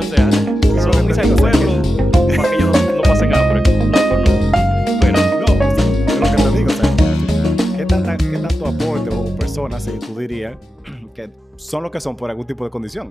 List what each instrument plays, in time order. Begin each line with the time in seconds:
Already playing: fm electric piano G#3 C#4 D#4 F#4 A#4, grand piano G#5
0.02 clean electric guitar F#3, closed hi-hat, tambourine
0.17 fretless electric bass G#2, fm electric piano G#3 C#4 D#4 F#4 A#4, kick, snare
0.31 snare, closed hi-hat, tambourine
0.47 clean electric guitar A#3
0.62 fretless electric bass G#1, fm electric piano G#3 C#4 D#4 F#4 G#4, muted clean electric guitar stroke, kick, closed hi-hat, tambourine
0.69 fm electric piano A#4
0.77 clean electric guitar G#3
0.92 fretless electric bass A#1, muted clean electric guitar stroke, kick, closed hi-hat, tambourine
1.23 fretless electric bass G#1, fm electric piano G#3 C#4 D#4 F#4 A#4, clean electric guitar A#3, snare, closed hi-hat, tambourine
1.38 clean electric guitar C#4, kick, tambourine
1.53 fretless electric bass C2, fm electric piano G#3 C4 E4 G4 A#4, clean electric guitar D#4, snare, closed hi-hat, tambourine
1.68 fretless electric bass D2, muted clean electric guitar stroke, snare
1.84 fretless electric bass F1, closed hi-hat, tambourine
1.99 fretless electric bass G1, clean electric guitar C4
2.13 fretless electric bass F1, fm electric piano G#3 C4 D#4 F4 C5, clean electric guitar F4, kick, closed hi-hat, tambourine
2.29 muted clean electric guitar stroke
2.44 clean electric guitar G#3, grand piano C5, closed hi-hat, tambourine
2.58 fretless electric bass F2, fm electric piano G#3 C4 D#4 F4 C5, snare
2.73 clean electric guitar A#3, grand piano C#5, snare, closed hi-hat, tambourine
2.90 muted clean electric guitar stroke
3.03 fretless electric bass G#1, fm electric piano G3 C4 D#4 F4 C5, grand piano D#5, kick, closed hi-hat, tambourine
3.11 fm electric piano G#3
3.20 clean electric guitar A#3
3.33 fretless electric bass C2, grand piano D#5, closed hi-hat, tambourine
3.50 clean electric guitar G#3
3.65 fretless electric bass G#1, fm electric piano G#3 C4 D#4 F4 C5, muted clean electric guitar stroke, kick, closed hi-hat, tambourine
3.80 clean electric guitar A#3, tambourine
3.94 fm electric piano G#3 C4 D#4 F4 C5, grand piano D#5, muted clean electric guitar stroke, snare, closed hi-hat, tambourine
4.11 fretless electric bass F1, clean electric guitar C4
4.26 fretless electric bass F#1, fm electric piano G#3 C#4 D#4 F#4 A#4, clean electric guitar G#3, kick, closed hi-hat, tambourine
4.41 fretless electric bass F1, tambourine
4.53 fretless electric bass F#1, clean electric guitar F#3, grand piano F5, closed hi-hat, tambourine
4.71 muted clean electric guitar stroke
4.87 clean electric guitar A#3, closed hi-hat, tambourine
5.01 fretless electric bass F#2, fm electric piano G#3 C#4 D#4 F#4 A#4, kick, snare
5.14 grand piano D#5, snare, closed hi-hat, tambourine
5.32 clean electric guitar D#4
5.46 fretless electric bass F#1, fm electric piano G#3 C#4 D#4 F#4 A#4, muted clean electric guitar stroke, kick, closed hi-hat, tambourine
5.60 clean electric guitar C#4, grand piano C#5, tambourine
5.77 fretless electric bass A#1, fm electric piano G#3 C4 C#4 F4 A#4, muted clean electric guitar stroke, snare, tambourine
5.93 fretless electric bass G#1, tambourine
6.07 fm electric piano G#3 C4 C#4 F4 A#4, clean electric guitar D#4, snare, tambourine
6.22 fretless electric bass F1, clean electric guitar F4, snare
6.37 fretless electric bass G#1, fm electric piano G#3 C4 C#4 F4 A#4, clean electric guitar C#4, snare, tambourine
6.52 fretless electric bass A#1, muted clean electric guitar stroke
6.68 snare, tambourine
6.82 fretless electric bass C2, clean electric guitar C#4, snare
6.98 fretless electric bass D#2, fm electric piano F#3 D#4 F4 C#5, clean electric guitar D#4, kick, crash, tambourine
7.13 muted clean electric guitar stroke, closed hi-hat
7.28 fretless electric bass D#2, clean electric guitar G#3, closed hi-hat, tambourine
7.44 fm electric piano F#3 D#4 F4 C#5, snare, closed hi-hat
7.58 clean electric guitar A#3, snare, tambourine
7.74 muted clean electric guitar stroke
7.89 fretless electric bass F#2, fm electric piano F#3 D#4 F4 C5, kick, closed hi-hat, tambourine
7.97 fm electric piano C#5
8.05 clean electric guitar A#3, closed hi-hat
8.19 fretless electric bass D#3, kick, closed hi-hat, tambourine
8.35 clean electric guitar G#3, closed hi-hat, tambourine
8.49 muted clean electric guitar stroke, kick, closed hi-hat, tambourine
8.65 fretless electric bass D#2, clean electric guitar A#3, closed hi-hat, tambourine
8.80 fretless electric bass A#2, muted clean electric guitar stroke, snare, tambourine
8.94 fm electric piano F#3 D#4 F4 C#5, clean electric guitar C#4, snare, closed hi-hat
9.10 fretless electric bass F#1, fm electric piano F#3 D#4 F4 C#5, clean electric guitar A#3, closed hi-hat, tambourine
9.26 closed hi-hat, tambourine
9.41 fretless electric bass G#1, clean electric guitar G#3, fm electric piano G#3 C#4 F#4 A#4, kick, closed hi-hat, tambourine
9.56 muted clean electric guitar stroke
9.70 fretless electric bass G#1, clean electric guitar F#3, closed hi-hat, tambourine
9.87 fm electric piano G#3 C#4 F#4 A#4, snare, closed hi-hat
10.01 snare, tambourine
10.16 clean electric guitar A#3
10.31 fretless electric bass C#2, fm electric piano G#3 C#4 F#4 C5, muted clean electric guitar stroke, closed hi-hat, tambourine
10.47 clean electric guitar G#3, closed hi-hat
10.61 fretless electric bass G#2, muted clean electric guitar stroke, closed hi-hat, tambourine
10.78 tambourine
10.92 clean electric guitar A#3, kick, snare, closed hi-hat, tambourine
11.07 fretless electric bass G#1, clean electric guitar C#4, closed hi-hat, tambourine
11.22 fretless electric bass C2, fm electric piano G#3 C4 E4 A#4, clean electric guitar D#4, snare, tambourine
11.38 fm electric piano G#3 C4 E4 A#4, muted clean electric guitar stroke
11.53 fretless electric bass A#1, fm electric piano G#3 C4 E4 A#4, mid tom, tambourine
11.68 clean electric guitar C4, floor tom, tambourine